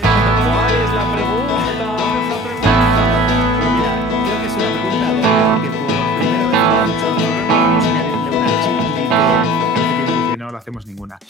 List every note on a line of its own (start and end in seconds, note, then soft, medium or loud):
0.03 2.61 A1 medium
0.03 0.36 A2 medium
0.03 0.35 E3 medium
0.03 0.35 A3 medium
0.03 0.36 B3 medium
0.03 0.36 E4 medium
0.36 0.52 E3 soft
0.36 0.53 A3 medium
0.36 0.52 B3 medium
0.36 0.52 E4 medium
0.53 0.67 A3 soft
0.53 0.68 B3 soft
0.53 0.68 E4 medium
0.68 1.01 A2 medium
0.68 0.99 E3 medium
0.68 1.00 A3 medium
0.68 1.00 B3 medium
0.68 1.00 E4 medium
1.00 1.17 E3 medium
1.00 1.18 A3 medium
1.00 1.17 B3 medium
1.00 1.16 E4 medium
1.17 1.49 A3 soft
1.17 1.48 B3 soft
1.17 1.47 E4 soft
1.48 1.64 A3 soft
1.48 1.65 B3 soft
1.48 1.65 E4 medium
1.65 1.97 E3 medium
1.65 1.97 A3 medium
1.65 1.98 B3 medium
1.65 1.97 E4 medium
1.98 2.31 A2 medium
1.98 2.28 E3 medium
1.98 2.29 A3 medium
1.98 2.30 B3 medium
1.98 2.31 E4 medium
2.29 2.61 E3 medium
2.29 2.61 A3 medium
2.29 2.62 B3 medium
2.29 2.63 E4 medium
2.63 5.20 A1 medium
2.63 2.96 A2 medium
2.63 2.94 E3 medium
2.63 2.95 A3 medium
2.63 2.96 B3 medium
2.63 2.96 E4 medium
2.95 3.13 E3 medium
2.95 3.11 A3 medium
2.95 3.11 B3 medium
2.95 3.10 E4 medium
3.11 3.27 A3 soft
3.11 3.27 B3 medium
3.11 3.28 E4 medium
3.28 3.61 A2 medium
3.28 3.60 E3 medium
3.28 3.61 A3 medium
3.28 3.61 B3 medium
3.28 3.61 E4 medium
3.61 3.78 E3 medium
3.61 3.78 A3 medium
3.61 3.78 B3 medium
3.61 3.77 E4 medium
3.78 4.10 A3 soft
3.78 4.10 B3 soft
3.78 4.09 E4 medium
4.10 4.25 A3 soft
4.10 4.26 B3 medium
4.10 4.26 E4 medium
4.26 4.58 E3 medium
4.26 4.58 A3 medium
4.26 4.58 B3 medium
4.26 4.58 E4 medium
4.59 4.91 A2 medium
4.59 4.89 E3 medium
4.59 4.90 A3 medium
4.59 4.91 B3 medium
4.59 4.91 E4 medium
4.90 5.07 E3 medium
4.90 5.07 A3 medium
4.90 5.06 B3 medium
4.90 5.05 E4 medium
5.07 5.23 A3 soft
5.07 5.22 B3 soft
5.07 5.23 E4 medium
5.22 5.39 A2 medium
5.22 5.40 E3 medium
5.22 5.38 A3 medium
5.22 5.38 B3 medium
5.22 5.38 E4 medium
5.39 5.72 A3 soft
5.39 5.71 B3 soft
5.39 5.71 E4 medium
5.56 5.85 A2 medium
5.56 5.85 E3 medium
5.72 5.88 A3 soft
5.72 5.88 B3 medium
5.72 5.88 E4 medium
5.88 6.21 A2 medium
5.88 6.20 E3 medium
5.88 6.21 A3 medium
5.88 6.21 B3 medium
5.88 6.21 E4 loud
6.20 6.50 A2 medium
6.20 6.37 E3 medium
6.20 6.38 A3 medium
6.20 6.38 B3 medium
6.20 6.37 E4 medium
6.38 6.71 A3 soft
6.38 6.70 B3 soft
6.38 6.69 E4 medium
6.53 6.83 A2 medium
6.53 6.83 E3 medium
6.53 6.84 A3 medium
6.70 6.85 A3 soft
6.70 6.86 B3 soft
6.70 6.86 E4 medium
6.85 7.14 A2 medium
6.85 7.01 E3 medium
6.85 7.02 A3 medium
6.85 7.01 B3 medium
6.85 7.00 E4 medium
7.01 7.18 A3 soft
7.01 7.18 B3 soft
7.01 7.17 E4 medium
7.18 7.50 A2 medium
7.18 7.48 E3 medium
7.18 7.49 A3 medium
7.18 7.50 B3 medium
7.18 7.50 E4 medium
7.49 7.80 A2 medium
7.49 7.82 E3 medium
7.49 7.82 A3 medium
7.49 7.83 B3 medium
7.49 7.83 E4 medium
7.83 7.99 A2 medium
7.83 7.99 E3 medium
7.83 7.99 A3 medium
7.83 7.98 B3 medium
7.83 7.97 E4 medium
7.98 8.31 A3 soft
7.98 8.31 B3 soft
7.98 8.30 E4 medium
8.14 8.43 A2 medium
8.14 8.43 E3 medium
8.31 8.47 A3 soft
8.31 8.47 B3 medium
8.31 8.47 E4 medium
8.47 8.63 A2 medium
8.47 8.63 E3 medium
8.47 8.63 A3 medium
8.47 8.63 B3 medium
8.47 8.62 E4 medium
8.63 8.79 A3 soft
8.63 8.79 B3 soft
8.63 8.79 E4 medium
8.79 9.08 A2 medium
8.79 8.95 E3 medium
8.79 8.96 A3 medium
8.79 8.95 B3 medium
8.79 8.94 E4 medium
8.95 9.28 A3 soft
8.95 9.27 B3 soft
8.95 9.26 E4 medium
9.10 9.41 A2 medium
9.10 9.41 E3 medium
9.10 9.42 A3 loud
9.27 9.43 A3 soft
9.27 9.44 B3 medium
9.27 9.43 E4 medium
9.43 9.72 A2 medium
9.43 9.59 E3 medium
9.43 9.60 A3 medium
9.43 9.59 B3 medium
9.43 9.59 E4 medium
9.60 9.75 A3 soft
9.60 9.76 B3 medium
9.60 9.76 E4 medium
9.76 10.08 A2 medium
9.76 10.05 E3 medium
9.76 10.06 A3 medium
9.76 10.07 B3 medium
9.76 10.07 E4 medium
10.06 10.35 A2 medium
10.06 10.35 E3 medium
10.06 10.35 A3 medium
10.06 10.35 B3 medium
10.06 10.35 E4 medium